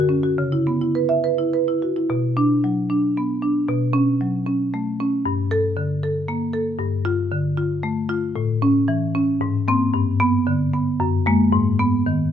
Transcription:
Already playing: D3 F#4
0.09 C#4
0.23 F#4
0.38 C#3
0.52 E4
0.67 B3
0.81 E4
0.95 B4
1.09 E5
1.24 B4
1.39 E4
1.53 B4
1.68 E4
1.82 F#4
1.96 E4
2.10 B2
2.37 D4
2.64 F#3
2.90 D4
3.17 B3
3.42 D4
3.68 B2
3.93 C#4
4.21 F#3
4.46 C#4
4.74 A3
5.00 C#4
5.26 G2
5.51 A4
5.77 D3
6.03 A4
6.28 A#3
6.53 A4
6.79 G2
7.05 F4
7.32 D3
7.57 F4
7.83 A3
8.09 F4
8.36 A2
8.62 C#4
8.88 E3
9.15 C#4
9.41 G#2
9.68 A#3 C4
9.94 G2
10.20 B3
10.47 D3
10.73 B3
11.00 F#2
11.26 G#3 A#3
11.52 G#2
11.79 B3
12.06 D#3

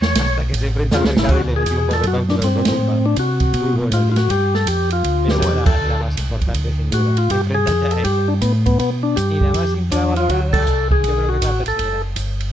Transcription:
Already playing: E2 C#5
0.02 snare
0.15 B1, kick, snare, hi-hat pedal, ride
0.54 A1, kick, ride
0.91 E2 F4, snare, hi-hat pedal
1.04 C#2, snare
1.17 A1 E4, snare
1.29 D2 F#4, kick, crash
1.56 G#4
1.66 E2, kick, hi-hat pedal, ride
1.91 A4, snare, ride
2.03 F#2 F#4, kick, ride
2.29 D4, snare
2.42 G2 C4, kick, hi-hat pedal, ride
2.65 G2 C4, snare, ride
2.79 A2
3.06 D4
3.16 C3 F#4, kick, hi-hat pedal, ride
3.40 kick, ride
3.54 B2, kick, ride
3.92 A2 F4, kick, hi-hat pedal, ride
4.12 F4
4.16 F#4, snare, ride
4.30 G2 G4, kick, ride
4.54 A4, snare
4.66 F2 G4, kick, hi-hat pedal, ride
4.90 F4, ride
5.04 D2, kick, ride
5.28 G4, snare
5.42 E2, kick, hi-hat pedal, ride
5.66 A4, kick, crash
5.79 D2
6.17 C2, kick, hi-hat pedal, ride
6.29 A1
6.41 F#1, kick, ride
6.54 D2, kick, ride
6.92 A2 F#4, kick, hi-hat pedal, ride
7.17 F4, ride
7.30 G2 G4, kick, ride
7.55 G#4
7.67 F2, kick, hi-hat pedal, ride
7.91 A4, ride
8.04 G2 G4, kick, ride
8.28 D4
8.42 A2 B3, kick, hi-hat pedal, ride
8.66 B3, kick, ride
8.79 B2 B3, kick, ride
9.03 D4
9.16 G2 G4, kick, hi-hat pedal, ride
9.41 kick
9.54 F2, kick, ride
9.92 E2 D4, kick, hi-hat pedal, ride
10.16 F4, ride
10.29 D2 F#4, kick, ride
10.53 A4, kick, crash
10.66 C2, hi-hat pedal
10.91 G#4, kick
11.04 B1, kick, ride
11.29 F#4
11.42 A1, kick, hi-hat pedal, ride
11.66 A1 A4, ride
11.79 F#1, kick, ride
12.16 G1, kick, hi-hat pedal, ride
12.40 ride

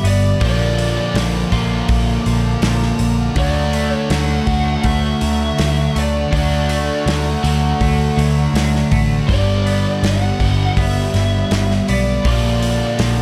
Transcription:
Already playing: G2 D3 G3 B3 D4 G4 F#5 B5 D6
0.04 G1 B3 D5, open hi-hat
0.40 A#1 A#2 D3 F3 A#3 D4 F4 F5 A5 A#5, kick, open hi-hat
0.45 D5
0.78 open hi-hat
1.14 A#1 F3, snare, open hi-hat
1.52 A#1 D3 F3 A#3 D4 F4, kick, open hi-hat
1.56 A#2
1.89 A#1, kick, open hi-hat
2.26 A#1 F3, open hi-hat
2.62 A#1 F3, snare, open hi-hat
2.82 snare
2.99 A#1, open hi-hat
3.36 D2 D3 F#3 A3 D4 F#4 D5 F#5 C#6, kick, open hi-hat
3.73 A3, open hi-hat
3.91 C#5
4.10 D2 F#3 F#5, snare, open hi-hat
4.46 D2 D3 F#3 A3 D4 F#4, kick, open hi-hat
4.84 D2 A3 E5, kick, open hi-hat
5.21 D2 F#3, open hi-hat
5.58 D2 F#3, snare, open hi-hat
5.95 D2 A3 D5, open hi-hat
6.31 D2 D3 F#3 A3 D4 F#4 D5, kick, open hi-hat
6.69 A3, open hi-hat
7.06 D2 F#3, snare, open hi-hat
7.43 D2 D3 F#3 A3 D4 F#4, open hi-hat
7.81 D2 A3, kick, open hi-hat
8.17 D2 F#3, open hi-hat
8.54 D2 F#3, snare, open hi-hat
8.75 snare
8.91 A1 A3, kick, open hi-hat
9.28 G1 G2 D3 G3 B3 D4 G4 D5 F#5 B5, kick, open hi-hat
9.66 B3, open hi-hat
10.03 G1 F#5, snare, open hi-hat
10.40 G1 G2 D3 G3 B3 D4 G4, kick, open hi-hat
10.77 G1 B3 E5, kick, open hi-hat
11.14 G1, snare, open hi-hat
11.51 G1, snare, open hi-hat
11.71 snare
11.88 B1 B3 D5, open hi-hat
12.24 A#1 A#2 D3 F3 A#3 D4 F4 D5 F5 A5 A#5, kick, open hi-hat
12.62 open hi-hat
12.99 A#1 F3, snare, open hi-hat

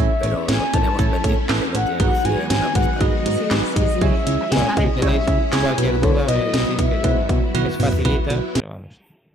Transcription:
Already playing: A3 C#4 E4 A4 C#5
0.00 E5
0.23 A1 C#4 E4 A4 C#5, closed hi-hat
0.48 A1 C#4 E4 A4 C#5 G#5, snare, closed hi-hat
0.74 A1 C#4 E4 A4 C#5 A5, kick, closed hi-hat
0.99 A1 C#4 E4 A4 C#5, kick, closed hi-hat
1.24 A2 C#4 E4 A4 C#5, kick, closed hi-hat
1.49 A1 C#4 E4 A4 B4, snare, clap, closed hi-hat
1.74 A1 C#4 E4 A4 C#5 F#5, closed hi-hat
2.00 G#1 D#3 F#3 G#3 B3 D#4 F#4 G#4 B4 F#5, kick, closed hi-hat
2.25 G#1 D#4 F#4 G#4 B4 G#5, closed hi-hat
2.50 G#1 D#4 F#4 G#4 C#5 G#5, snare, closed hi-hat
2.75 G#1 D#4 F#4 G#4 B4 F#5, kick, closed hi-hat
3.01 G#1 D#4 F#4 G#4 B4 D#5, kick, closed hi-hat
3.26 G#2 D#4 F#4 G#4 B4, closed hi-hat
3.51 G#1 D#4 F#4 G#4 B4, snare, clap, closed hi-hat
3.76 G#1 D#4 F#4 G#4 B4 D#5, kick, closed hi-hat
4.01 C#2 C#4 E4 G#4 C#5 E5, kick, closed hi-hat
4.27 C#2 C#4 E4 G#4 C#5, closed hi-hat
4.52 C#2 C#4 E4 G#4 C#5 G#5, snare, closed hi-hat
4.77 C#2 C#4 E4 G#4 C#5 D#5, kick, closed hi-hat
5.02 C#2 C#4 E4 G#4 C#5 E5, kick, closed hi-hat
5.27 C#3 C#4 E4 G#4 C#5, kick, closed hi-hat
5.53 C#2 C#4 E4 G#4 C#5 G#5, snare, clap, closed hi-hat
5.78 B1 F#3 B3 E4 F#4 B4, closed hi-hat
6.03 C#5, kick, closed hi-hat
6.28 B1 B3 E4 F#4 B4 D#5, closed hi-hat
6.54 B1 B3 E4 F#4 B4, snare, closed hi-hat
6.79 B1 B3 E4 F#4 B4 E5, kick, closed hi-hat
7.04 B1 B3 E4 F#4 B4, kick, closed hi-hat
7.29 B2 B3 E4 F#4 B4, kick, closed hi-hat
7.55 B1 B3 E4 F#4 B4, closed hi-hat, high tom
7.80 B1 B3 E4 F#4 B4, mid tom, open hi-hat
7.92 floor tom
8.05 B1 F#3 B3 E4 F#4 B4, kick, closed hi-hat
8.30 B1 E4 F#4 B4, closed hi-hat
8.55 B1 E4 F#4 G#4, snare, closed hi-hat

